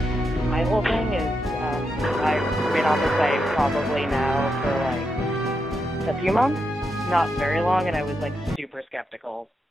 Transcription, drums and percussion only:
0.24 snare soft
0.36 concert bass drum medium
0.64 snare soft
0.91 concert bass drum medium
1.18 snare soft
1.45 concert bass drum medium
1.45 snare medium
1.71 snare soft
1.98 concert bass drum medium
1.98 snare medium
2.12 snare soft
2.25 snare soft
2.51 concert bass drum medium
2.51 snare medium
3.05 concert bass drum medium
3.05 snare medium
3.45 snare soft
3.58 concert bass drum medium
3.58 snare medium
3.71 snare soft
3.84 snare soft
4.11 concert bass drum medium
4.11 snare medium
4.51 snare soft
4.64 concert bass drum medium
4.91 snare soft
5.18 concert bass drum medium
5.45 snare soft
5.72 concert bass drum medium
5.72 snare medium
6.00 snare soft
6.27 concert bass drum medium
6.27 snare medium
6.41 snare soft
6.55 snare soft
6.82 concert bass drum medium
6.82 snare medium
7.37 concert bass drum medium
7.37 snare medium
7.79 snare soft
7.93 concert bass drum medium
7.93 snare medium
8.06 snare soft
8.20 snare soft
8.47 concert bass drum medium
8.47 snare medium
8.47 crash soft

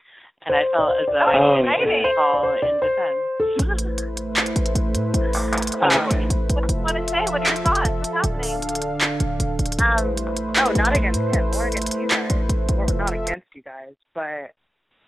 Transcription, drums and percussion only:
3.59 closed hi-hat medium
3.79 closed hi-hat medium
3.98 closed hi-hat medium
4.17 closed hi-hat medium
4.37 clap loud
4.37 closed hi-hat medium
4.46 closed hi-hat medium
4.56 closed hi-hat medium
4.66 closed hi-hat medium
4.75 closed hi-hat medium
4.95 closed hi-hat medium
5.14 closed hi-hat medium
5.33 open hi-hat medium
5.53 closed hi-hat medium
5.58 closed hi-hat medium
5.62 closed hi-hat medium
5.67 closed hi-hat medium
5.72 closed hi-hat medium
5.91 clap loud
5.91 closed hi-hat medium
6.11 closed hi-hat medium
6.30 closed hi-hat medium
6.49 closed hi-hat medium
6.69 closed hi-hat medium
6.88 closed hi-hat medium
7.08 closed hi-hat medium
7.27 closed hi-hat medium
7.46 clap loud
7.46 closed hi-hat medium
7.56 closed hi-hat medium
7.66 closed hi-hat medium
7.75 closed hi-hat medium
7.85 closed hi-hat medium
8.04 closed hi-hat medium
8.24 closed hi-hat medium
8.43 open hi-hat medium
8.62 closed hi-hat medium
8.69 closed hi-hat medium
8.75 closed hi-hat medium
8.82 closed hi-hat medium
9.01 clap loud
9.01 closed hi-hat medium
9.20 closed hi-hat medium
9.40 closed hi-hat medium
9.59 closed hi-hat soft
9.66 closed hi-hat medium
9.72 closed hi-hat medium
9.79 closed hi-hat medium
9.98 closed hi-hat medium
10.17 closed hi-hat medium
10.36 closed hi-hat medium
10.56 clap loud
10.56 closed hi-hat medium
10.66 closed hi-hat medium
10.75 closed hi-hat medium
10.85 closed hi-hat medium
10.95 closed hi-hat medium
11.14 closed hi-hat medium
11.33 closed hi-hat medium
11.53 open hi-hat medium
11.72 closed hi-hat medium
11.77 closed hi-hat medium
11.82 closed hi-hat medium
11.87 closed hi-hat medium
11.91 closed hi-hat medium
12.11 clap loud
12.11 closed hi-hat medium
12.30 closed hi-hat medium
12.50 closed hi-hat medium
12.69 closed hi-hat medium
12.88 closed hi-hat medium
13.08 closed hi-hat medium
13.27 closed hi-hat medium

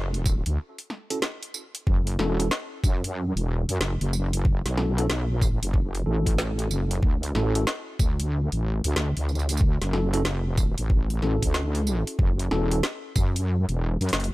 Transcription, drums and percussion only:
0.14 closed hi-hat soft
0.26 kick loud
0.26 tambourine medium
0.46 closed hi-hat medium
0.78 closed hi-hat soft
0.90 snare soft
1.10 closed hi-hat medium
1.22 snare loud
1.43 closed hi-hat medium
1.54 tambourine medium
1.75 closed hi-hat medium
1.87 kick loud
2.07 closed hi-hat medium
2.19 snare medium
2.40 closed hi-hat medium
2.51 snare loud
2.84 kick loud
2.84 tambourine medium
3.04 closed hi-hat medium
3.37 closed hi-hat soft
3.69 closed hi-hat medium
3.81 snare loud
4.01 closed hi-hat medium
4.13 tambourine medium
4.33 closed hi-hat medium
4.45 kick loud
4.66 snare soft
4.66 closed hi-hat medium
4.78 snare medium
4.98 closed hi-hat medium
5.10 snare loud
5.42 kick loud
5.42 tambourine medium
5.63 closed hi-hat medium
5.74 kick loud
5.95 closed hi-hat soft
6.26 kick medium
6.26 closed hi-hat medium
6.38 snare loud
6.59 closed hi-hat medium
6.71 tambourine medium
6.91 closed hi-hat medium
7.03 kick loud
7.23 closed hi-hat medium
7.35 snare medium
7.55 closed hi-hat medium
7.67 snare loud
7.99 kick loud
7.99 tambourine medium
8.20 closed hi-hat medium
8.52 closed hi-hat soft
8.84 closed hi-hat medium
8.96 snare loud
9.17 closed hi-hat medium
9.29 tambourine soft
9.35 tambourine soft
9.39 tambourine soft
9.49 closed hi-hat medium
9.49 tambourine soft
9.57 kick loud
9.57 tambourine medium
9.82 snare soft
9.82 closed hi-hat medium
9.93 snare soft
10.14 closed hi-hat medium
10.25 snare loud
10.57 kick loud
10.57 tambourine medium
10.78 closed hi-hat medium
10.90 kick loud
11.10 closed hi-hat soft
11.22 snare soft
11.42 kick medium
11.42 closed hi-hat medium
11.54 snare loud
11.75 closed hi-hat medium
11.87 tambourine medium
12.07 closed hi-hat medium
12.19 kick loud
12.39 closed hi-hat medium
12.51 snare medium
12.71 closed hi-hat medium
12.83 snare loud
13.16 kick loud
13.16 tambourine medium
13.36 closed hi-hat medium
13.69 closed hi-hat soft
14.01 closed hi-hat soft
14.09 closed hi-hat soft
14.13 snare loud
14.13 closed hi-hat soft
14.20 closed hi-hat soft
14.24 closed hi-hat medium

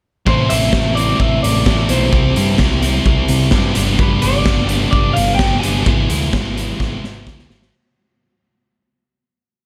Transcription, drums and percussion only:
0.27 kick medium
0.50 closed hi-hat medium
0.73 kick medium
0.73 snare medium
0.97 closed hi-hat medium
1.20 kick medium
1.44 closed hi-hat medium
1.66 kick medium
1.66 snare medium
1.89 closed hi-hat medium
2.13 kick loud
2.36 closed hi-hat medium
2.58 kick medium
2.58 snare medium
2.82 closed hi-hat medium
3.06 kick medium
3.28 closed hi-hat medium
3.51 kick loud
3.51 snare medium
3.75 closed hi-hat medium
3.99 kick loud
4.22 closed hi-hat medium
4.46 kick loud
4.46 snare loud
4.69 closed hi-hat medium
4.93 kick medium
5.16 closed hi-hat medium
5.39 kick medium
5.39 snare medium
5.63 closed hi-hat medium
5.86 kick loud
6.10 closed hi-hat medium
6.33 kick medium
6.33 snare loud
6.57 closed hi-hat medium
6.80 kick medium
6.80 snare soft
7.04 snare medium
7.27 kick medium
7.27 snare medium
7.39 snare medium
7.50 snare medium
7.62 snare medium

